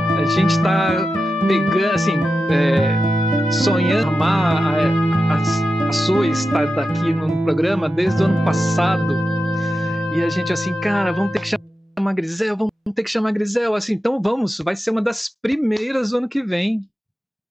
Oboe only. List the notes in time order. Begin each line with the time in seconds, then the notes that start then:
Already playing: D5
0.63 E5
1.15 D5
2.24 C5
2.70 C5
2.78 B4
3.91 G#4
8.06 C5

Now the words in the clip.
A gente está pegando, assim, é, sonhando armar a, as a sua está daqui no programa desde o ano passado. E a gente assim, cara, vamos ter que chamar a Grisel, vamos ter que chamar a Grisel. Assim, então vamos, vai ser uma das primeiras do ano que vem.